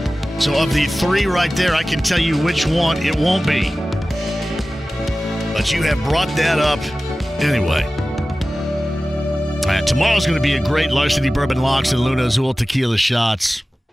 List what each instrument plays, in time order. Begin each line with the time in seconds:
Already playing: string section D3 E3, tine electric piano A3 D4 E4 G4 D5, tonewheel organ A4 E5 G5 B5
0.06 fingered electric bass G#1, kick, ride
0.23 fingered electric bass A1, tine electric piano A2 A3 C#4 E4 G4 C#5, string section G3 C#4 E4, tonewheel organ C#6, kick, ride
0.38 snare
0.53 snare, ride
0.64 tine electric piano A3 C#4 E4 G4 B4
0.71 fingered electric bass C#2, kick, snare, ride
0.87 tine electric piano A3 C#4 E4 G4 C#5
1.01 fingered electric bass B1, string section C#4, ride
1.18 fingered electric bass C#2, string section E3 G3 B3, tine electric piano A3 C#4 E4 G4 B4, kick, ride
1.50 tine electric piano A3 C#4 E4 G4 E5, ride
1.68 fingered electric bass A1, kick, snare, ride
1.84 tine electric piano A3 C#4 E4 G4 E5
1.99 string section A3, kick, ride
2.17 fingered electric bass D2, tine electric piano C#3 A3 D4 E4 F#4 C#5, string section C#3 F#3 A3, tonewheel organ A4 F#5 D6, kick, ride
2.33 snare
2.48 snare, ride
2.56 tine electric piano A3 D4 E4 F#4 C#5
2.65 fingered electric bass C#2, string section E3 F#3 C#4, kick, snare, ride
2.81 tine electric piano A3 D4 E4 F#4 C#5
2.96 fingered electric bass E2, ride
3.13 fingered electric bass F#2, string section F#3 A3 D4, tine electric piano A3 D4 E4 F#4 E5, kick, ride
3.44 tine electric piano A3 D4 E4 F#4 A4, ride
3.62 fingered electric bass E2, kick, snare
3.77 tine electric piano A3 D4 E4 F#4 C#5
3.92 fingered electric bass G#1, mid tom
4.02 floor tom
4.10 fingered electric bass A1, tine electric piano A2 A3 C#4 E4 G4 C#5, string section G4 D5, tonewheel organ A4 E5 G5 C#6, kick, crash
4.26 snare
4.41 snare, ride
4.50 tine electric piano A3 C#4 E4 G4 C#5
4.59 fingered electric bass C#2, kick, snare, ride
4.89 fingered electric bass B1, string section E4 G4 C#5, ride
4.99 tine electric piano A3 C#4 E4 G4 C#5
5.07 fingered electric bass A1, kick, ride
5.23 tine electric piano A3 C#4 E4 G4 A4
5.40 ride
5.58 fingered electric bass G1, kick, snare, ride
5.74 tine electric piano A3 C#4 E4 G4 B4
5.91 fingered electric bass C#2, string section B4, kick, ride
6.09 fingered electric bass D2, tine electric piano D3 A3 D4 E4 F#4 C#5, string section C#4 F#4 A4, tonewheel organ F#4 F#5 C#6, kick, ride
6.27 snare
6.44 snare, ride
6.53 tine electric piano A3 D4 E4 F#4 C#5
6.64 fingered electric bass C#2, kick, snare, ride
6.99 string section A4, ride
7.09 tine electric piano A3 D4 E4 F#4 C#5
7.20 fingered electric bass E2, string section F#4 A4 D5, kick, snare
7.38 tine electric piano A3 D4 E4 F#4 D5, snare
7.68 high tom
7.79 fingered electric bass C#2, kick
7.97 tine electric piano A3 D4 E4 F#4 B4, mid tom
8.18 fingered electric bass C#2, floor tom
8.30 floor tom
8.39 tine electric piano D2 F#3 D4 E4, fingered electric bass D2, tonewheel organ D4 F#4 D5 E5, string section D5, kick, floor tom, ride bell
8.43 tine electric piano D5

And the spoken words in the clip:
So, of the three right there, I can tell you which one it won't be. But you have brought that up anyway. Uh, tomorrow's going to be a great Larceny Bourbon Locks and Luna Azul Tequila Shots.